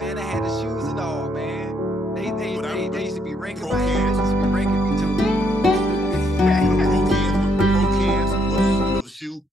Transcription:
Already playing: grand piano D2
0.33 grand piano A2
0.82 grand piano D3
1.78 grand piano F#3
2.25 grand piano A3
2.74 grand piano F#3
3.70 fm bass G1, steel-string acoustic guitar G2, grand piano B3, string section B4 D5 D6
3.95 grand piano G3, steel-string acoustic guitar B3
4.18 grand piano G3, steel-string acoustic guitar D4
4.42 grand piano G3, steel-string acoustic guitar B3
4.65 grand piano G3, steel-string acoustic guitar D4
4.90 grand piano D3, steel-string acoustic guitar B3
5.18 nylon-string guitar A3 A4
5.40 steel-string acoustic guitar D4
5.64 nylon-string guitar G3 G4, grand piano D4
5.89 steel-string acoustic guitar B3
6.13 fm bass D2, steel-string acoustic guitar D4
6.36 nylon-string guitar F#3 F#4, steel-string acoustic guitar B3
6.61 fm bass G1, grand piano D3, steel-string acoustic guitar D4
6.85 grand piano G3, steel-string acoustic guitar B3
7.09 fm bass F#1, grand piano G3, nylon-string guitar G3 G4, steel-string acoustic guitar G4
7.34 grand piano G3, steel-string acoustic guitar D4
7.59 fm bass G1, grand piano G3, steel-string acoustic guitar G3, nylon-string guitar G3 G4, string section C5 E6
7.82 grand piano G3, steel-string acoustic guitar C4
8.07 grand piano G3, steel-string acoustic guitar E4
8.30 grand piano G3, steel-string acoustic guitar C4
8.55 grand piano G3, nylon-string guitar G3 G4, steel-string acoustic guitar E4
8.79 grand piano G3, steel-string acoustic guitar C4

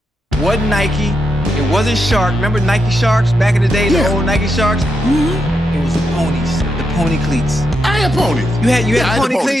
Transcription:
0.32 fingered electric bass D1, distorted electric guitar D2, kick, crash
1.45 fingered electric bass G1, distorted electric guitar G2, snare, crash
2.11 fingered electric bass A#1, distorted electric guitar A#2, kick, snare
2.57 crash
3.69 fingered electric bass E1, distorted electric guitar E2, snare, crash
4.35 fingered electric bass F1, distorted electric guitar F2, kick
4.60 snare
4.82 fingered electric bass D1, distorted electric guitar D2, kick, crash
5.48 fingered electric bass E1, distorted electric guitar E2
5.94 snare, crash
6.60 fingered electric bass D1, distorted electric guitar D2, kick
7.07 crash
7.72 fingered electric bass C2, distorted electric guitar C3, kick
8.18 fingered electric bass A#1, distorted electric guitar A#2, snare, crash
9.10 snare

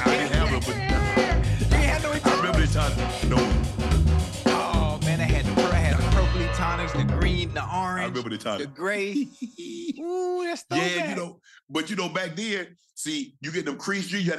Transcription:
0.06 snare
0.22 closed hi-hat
0.33 fingered electric bass D2, kick, closed hi-hat
0.49 closed hi-hat
0.61 closed hi-hat
0.77 muted fingered electric bass stroke
0.89 fingered electric bass D2, kick, open hi-hat
1.04 snare, closed hi-hat
1.17 snare
1.31 fingered electric bass A#1, kick
1.43 fingered electric bass G#1, closed hi-hat
1.59 fingered electric bass A1, closed hi-hat
1.71 fingered electric bass A#1, kick, closed hi-hat
1.85 snare
1.99 closed hi-hat
2.13 muted fingered electric bass stroke, closed hi-hat
2.26 snare
2.54 fingered electric bass G#1, kick, snare, closed hi-hat
2.69 closed hi-hat
2.81 fingered electric bass A#1, closed hi-hat
2.96 snare
3.09 open hi-hat
3.22 fingered electric bass C#2, kick, closed hi-hat
3.36 muted fingered electric bass stroke, snare
3.51 fingered electric bass D2, kick, snare, closed hi-hat
3.64 closed hi-hat
3.78 fingered electric bass D2, snare, closed hi-hat
3.91 fingered electric bass D#2, kick, closed hi-hat
4.06 snare, closed hi-hat
4.19 closed hi-hat
4.32 muted fingered electric bass stroke, closed hi-hat
4.46 snare
4.61 closed hi-hat
4.73 fingered electric bass G2, kick, closed hi-hat
4.89 closed hi-hat
5.02 fingered electric bass D#3, closed hi-hat
5.17 fingered electric bass A#2
5.29 kick, open hi-hat
5.44 fingered electric bass G2, snare, closed hi-hat
5.57 snare
5.72 fingered electric bass F2, kick, closed hi-hat
5.84 fingered electric bass D#2, closed hi-hat
5.99 fingered electric bass A1, snare, closed hi-hat
6.12 fingered electric bass A#1, kick, crash
6.94 mid tom
7.09 floor tom
7.22 kick

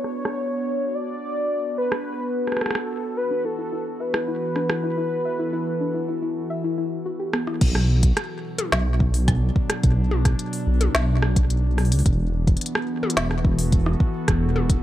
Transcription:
Already playing: ambient pad B3 D4 E4 F#4 B4, soft synth lead C#5
0.04 cross-stick
0.25 cross-stick
0.95 soft synth lead D5
1.78 soft synth lead B4
1.92 cross-stick
2.47 cross-stick
2.52 cross-stick
2.57 cross-stick
2.61 soft synth lead A4, cross-stick
2.66 cross-stick
2.71 cross-stick
2.75 cross-stick
3.17 ambient pad E3, soft synth lead B4
3.31 synth arpeggio sound D4
3.45 synth arpeggio sound E4, soft synth lead A4
3.58 synth arpeggio sound E4
3.72 synth arpeggio sound E4
3.90 ambient pad A4
4.00 soft synth lead B4, synth arpeggio sound E5
4.14 synth arpeggio sound E4, cross-stick
4.28 synth arpeggio sound E4
4.56 synth arpeggio sound D4, cross-stick
4.70 synth arpeggio sound E4, cross-stick
4.84 synth arpeggio sound E4
4.97 synth arpeggio sound E4
5.25 synth arpeggio sound E5
5.39 synth arpeggio sound E4
5.53 synth arpeggio sound E4
5.81 synth arpeggio sound D4
5.95 synth arpeggio sound E4
6.08 synth arpeggio sound E4
6.22 synth arpeggio sound E4
6.50 synth arpeggio sound E5
6.64 synth arpeggio sound E4
6.78 synth arpeggio sound E4
7.06 synth arpeggio sound F#4
7.19 synth arpeggio sound G4
7.33 synth arpeggio sound B3, cross-stick
7.47 synth arpeggio sound E4, cross-stick
7.61 detuned saw bass B1, ambient pad B2, kick, closed hi-hat, crash
7.75 cross-stick
8.03 ambient pad F#3, kick, closed hi-hat
8.17 cross-stick, closed hi-hat
8.58 closed hi-hat, high tom
8.68 ambient pad D4
8.72 detuned saw bass B1, cross-stick, snare, closed hi-hat
9.00 kick
9.14 open hi-hat
9.28 kick, cross-stick, closed hi-hat
9.56 kick
9.70 cross-stick, closed hi-hat
9.83 detuned saw bass B1, kick, closed hi-hat
10.11 high tom
10.25 kick, cross-stick, closed hi-hat
10.39 closed hi-hat
10.53 open hi-hat
10.67 detuned saw bass B1
10.81 closed hi-hat, high tom
10.95 detuned saw bass B1, snare, closed hi-hat
11.22 cross-stick
11.36 kick, closed hi-hat
11.50 closed hi-hat
11.78 cross-stick, open hi-hat
11.85 open hi-hat
11.92 detuned saw bass C#2, closed hi-hat, open hi-hat
11.99 open hi-hat
12.06 detuned saw bass E1, ambient pad E3, kick, closed hi-hat
12.16 ambient pad B3
12.46 ambient pad F#4, kick, closed hi-hat
12.57 closed hi-hat
12.61 closed hi-hat
12.66 closed hi-hat
12.75 ambient pad A4, cross-stick
13.03 high tom
13.10 closed hi-hat
13.17 detuned saw bass E1, snare, closed hi-hat
13.31 cross-stick
13.45 kick
13.59 open hi-hat
13.72 kick, closed hi-hat
13.86 cross-stick
14.00 kick
14.28 detuned saw bass E1, kick, cross-stick, closed hi-hat
14.56 high tom
14.70 kick, closed hi-hat

